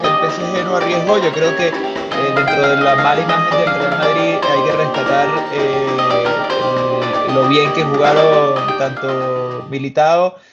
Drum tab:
RD |x-xxx-xxx-xxx-xx|x-xxx-xxx-xxx-xx|x-xxx-xxx-xxx-xx|x-xxx-xxx-xx----|
SD |r-r-r-rr-r-r-r-r|r-r-r-rr-r-r-r-r|r-r-r-rr-r-r-r-r|r-r-r-rr-r-r--oo|
T1 |----------------|----------------|----------------|------------o---|
T2 |----------------|----------------|----------------|-------------o--|
BD |o--oo--oo--oo--o|o--oo--oo--oo--o|o--oo--oo--oo--o|o--oo--oo--oo---|

RD |x-xxx-xxx-xxx-xx|
SD |r-r-r-rr-r-r-r-r|
T1 |----------------|
T2 |----------------|
BD |o--oo--oo--oo--o|